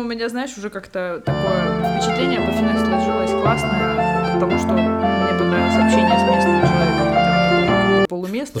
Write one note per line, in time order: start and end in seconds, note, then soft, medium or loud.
1.27 2.34 D2 soft
1.27 2.33 F3 soft
1.27 1.79 D5 soft
1.46 1.75 A3 soft
1.65 1.94 A4 soft
1.83 2.12 F5 soft
1.83 2.11 G5 medium
2.02 2.30 A4 soft
2.09 2.37 F5 soft
2.20 2.38 F4 soft
2.36 3.42 E2 soft
2.36 3.42 A3 soft
2.36 2.64 E5 soft
2.57 2.85 A3 soft
2.64 2.93 D5 soft
2.75 3.03 A4 soft
2.92 3.47 C#5 soft
2.92 3.20 G5 soft
3.08 3.37 A4 soft
3.28 3.45 G4 soft
3.44 4.48 D2 soft
3.44 3.52 A3 soft
3.44 3.98 F5 soft
3.63 3.91 A3 soft
3.71 3.79 G3 soft
3.80 4.08 A4 soft
3.97 4.52 F3 soft
3.97 4.26 F5 soft
3.97 4.23 A5 medium
4.15 4.43 A4 soft
4.24 4.32 G5 medium
4.33 4.51 F4 soft
4.50 5.53 F2 soft
4.50 5.04 A3 soft
4.50 4.58 F5 soft
4.69 4.96 A3 soft
4.77 4.85 E5 soft
4.86 5.13 A4 soft
5.02 5.31 G3 soft
5.02 5.54 D5 medium
5.02 5.31 F5 soft
5.21 5.49 A4 soft
5.29 5.56 F3 soft
5.39 5.56 F4 soft
5.55 6.58 F2 soft
5.55 6.08 A3 soft
5.55 5.83 F5 medium
5.74 6.02 A3 soft
5.82 6.09 A5 medium
5.92 6.20 C5 soft
6.07 6.63 G3 soft
6.07 6.37 F5 soft
6.07 6.35 A#5 medium
6.27 6.55 C5 soft
6.33 6.60 A5 medium
6.46 6.62 F4 soft
6.61 7.65 D2 soft
6.61 6.89 F3 soft
6.61 7.13 G5 medium
6.81 7.08 A3 soft
6.87 7.14 E3 medium
6.98 7.25 D5 soft
7.15 7.67 F3 soft
7.15 7.69 F5 medium
7.15 7.43 F5 soft
7.33 7.61 D5 soft
7.50 7.68 F4 soft
7.67 8.05 A#1 medium
7.67 8.05 G3 soft
7.67 8.05 D5 medium
7.86 8.05 G3 soft